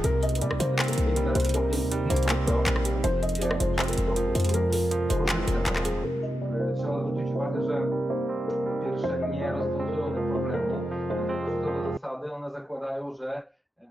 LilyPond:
<<
  \new Staff \with { instrumentName = "Felt piano" } { \time 4/4 \key c \minor \tempo 4 = 160 bes'8 ees''8 d''8 c''8. bes'8 bes'8. c''8 | bes'8 bes'4 c''4 bes'4 g'8 | c''8 ees''8 d''8 c''8. bes'8 bes'8. c''8 | bes'8 bes'4 c''4 bes'4 aes'8 |
bes'8 ees''8 d''8 c''8. bes'8 bes'8. c''8 | bes'8 bes'4 c''4 bes'4 g'8 | c''8 ees''8 d''8 c''8. bes'8 bes'8. c''8 | bes'8 bes'4 c''4 bes'4 aes'8 | }
  \new Staff \with { instrumentName = "Analog synth pad" } { \time 4/4 \key c \minor << { <bes ees'>1~ | <bes ees'>1 | <aes f'>1~ | <aes f'>1 |
<bes ees'>1~ | <bes ees'>1 | <aes f'>1~ | <aes f'>1 | } \\ { c1~ | c1~ | c1~ | c1 |
c1~ | c1~ | c1~ | c1 | } >> }
  \new Staff \with { instrumentName = "Tine electric piano" } { \clef bass \time 4/4 \key c \minor c4 g8 bes8 c'4 g4 | c4 g8 bes8 c'4 g4 | f,4 f8 aes8 c'4 f4 | f,4 f8 aes8 c'4 f4 |
c4 g8 bes8 c'4 g4 | c4 g8 bes8 c'4 g4 | f,4 f8 aes8 c'4 f4 | f,4 f8 aes8 c'4 f4 | }
  \new Staff \with { instrumentName = "808-style bass" } { \clef bass \time 4/4 \key c \minor c,4 c16 c,16 c4 c,4 c,8~ | c,8. ees,8. c,4 c,8 bes,,4 | f,,4. f,,4 f,,8. aes,,16 f,8~ | f,4. f,,4 f,,8 ees,,4 |
r1 | r1 | r1 | r1 | }
  \new DrumStaff \with { instrumentName = "Drums" } \drummode { \time 4/4 \tuplet 3/2 { hh16 r16 r16 hh16 hh16 hh16 } hh16 ss16 hh8 <hc hh ss>32 hh32 hh32 hh32 hh8 hh8 hh32 hh32 hh32 hh32 | hh8 hho8 \tuplet 3/2 { hh16 r16 r16 hh16 hh16 hh16 } <hc hh>8 hh8 <hc hh>16 ss16 hh8 | \tuplet 3/2 { hh16 r16 r16 hh16 hh16 hh16 } hh16 ss16 hh8 <hc hh ss>32 hh32 hh32 hh32 hh8 hh8 hh32 hh32 hh32 hh32 | hh8 hho8 hh8 hh8 <hc hh>8 hh8 <hc hh>16 <hc ss>16 hh8 |
r4 r4 r4 r4 | r4 r4 r4 r4 | r4 r4 r4 r4 | r4 r4 r4 r4 | }
>>